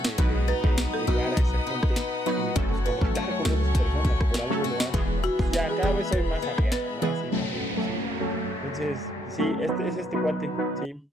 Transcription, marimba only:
0, 0, Header, 1, 2, 480
1, 0, Start_track
1, 0, Tempo, 594059
1, 149, Time_signature, 4, 2, 24, 8
1, 8769, End_track
2, 0, Start_track
2, 0, Title_t, "Marimba"
2, 0, Program_c, 0, 12
2, 390, Note_on_c, 0, 71, 84
2, 504, Note_off_c, 0, 71, 0
2, 756, Note_on_c, 0, 69, 84
2, 858, Note_off_c, 0, 69, 0
2, 871, Note_on_c, 0, 66, 82
2, 984, Note_off_c, 0, 66, 0
2, 2309, Note_on_c, 0, 71, 78
2, 2423, Note_off_c, 0, 71, 0
2, 2676, Note_on_c, 0, 73, 77
2, 2777, Note_off_c, 0, 73, 0
2, 2791, Note_on_c, 0, 69, 85
2, 2904, Note_off_c, 0, 69, 0
2, 4231, Note_on_c, 0, 66, 90
2, 4344, Note_off_c, 0, 66, 0
2, 4599, Note_on_c, 0, 68, 80
2, 4699, Note_off_c, 0, 68, 0
2, 4711, Note_on_c, 0, 68, 81
2, 4824, Note_off_c, 0, 68, 0
2, 4953, Note_on_c, 0, 71, 108
2, 5296, Note_off_c, 0, 71, 0
2, 5431, Note_on_c, 0, 71, 79
2, 5544, Note_off_c, 0, 71, 0
2, 5672, Note_on_c, 0, 71, 77
2, 5785, Note_off_c, 0, 71, 0
2, 8769, End_track
0, 0, End_of_file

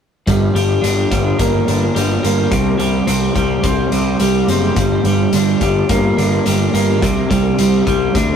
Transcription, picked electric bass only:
0, 0, Header, 1, 2, 480
1, 0, Start_track
1, 0, Key_signature, -2, "minor"
1, 0, Tempo, 562324
1, 233, Time_signature, 4, 2, 24, 8
1, 7134, End_track
2, 0, Start_track
2, 0, Title_t, "Picked electric bass"
2, 0, Program_c, 0, 34
2, 234, Note_on_c, 0, 31, 78
2, 412, Note_off_c, 0, 31, 0
2, 468, Note_on_c, 0, 31, 77
2, 648, Note_off_c, 0, 31, 0
2, 708, Note_on_c, 0, 31, 77
2, 888, Note_off_c, 0, 31, 0
2, 948, Note_on_c, 0, 31, 82
2, 1128, Note_off_c, 0, 31, 0
2, 1187, Note_on_c, 0, 31, 81
2, 1367, Note_off_c, 0, 31, 0
2, 1430, Note_on_c, 0, 31, 70
2, 1609, Note_off_c, 0, 31, 0
2, 1670, Note_on_c, 0, 31, 72
2, 1849, Note_off_c, 0, 31, 0
2, 1912, Note_on_c, 0, 31, 81
2, 2090, Note_off_c, 0, 31, 0
2, 2142, Note_on_c, 0, 36, 79
2, 2324, Note_off_c, 0, 36, 0
2, 2381, Note_on_c, 0, 36, 75
2, 2563, Note_off_c, 0, 36, 0
2, 2623, Note_on_c, 0, 36, 79
2, 2804, Note_off_c, 0, 36, 0
2, 2863, Note_on_c, 0, 36, 82
2, 3044, Note_off_c, 0, 36, 0
2, 3102, Note_on_c, 0, 36, 86
2, 3283, Note_off_c, 0, 36, 0
2, 3342, Note_on_c, 0, 36, 73
2, 3523, Note_off_c, 0, 36, 0
2, 3581, Note_on_c, 0, 36, 73
2, 3763, Note_off_c, 0, 36, 0
2, 3824, Note_on_c, 0, 30, 78
2, 4005, Note_off_c, 0, 30, 0
2, 4066, Note_on_c, 0, 31, 83
2, 4246, Note_off_c, 0, 31, 0
2, 4297, Note_on_c, 0, 31, 76
2, 4481, Note_off_c, 0, 31, 0
2, 4547, Note_on_c, 0, 31, 84
2, 4727, Note_off_c, 0, 31, 0
2, 4792, Note_on_c, 0, 31, 80
2, 4970, Note_off_c, 0, 31, 0
2, 5033, Note_on_c, 0, 31, 88
2, 5211, Note_off_c, 0, 31, 0
2, 5270, Note_on_c, 0, 31, 79
2, 5449, Note_off_c, 0, 31, 0
2, 5519, Note_on_c, 0, 31, 76
2, 5695, Note_off_c, 0, 31, 0
2, 5752, Note_on_c, 0, 31, 81
2, 5996, Note_off_c, 0, 31, 0
2, 5996, Note_on_c, 0, 36, 85
2, 6174, Note_off_c, 0, 36, 0
2, 6237, Note_on_c, 0, 36, 80
2, 6415, Note_off_c, 0, 36, 0
2, 6475, Note_on_c, 0, 36, 82
2, 6654, Note_off_c, 0, 36, 0
2, 6719, Note_on_c, 0, 36, 85
2, 6896, Note_off_c, 0, 36, 0
2, 6953, Note_on_c, 0, 38, 91
2, 7133, Note_off_c, 0, 38, 0
2, 7134, End_track
0, 0, End_of_file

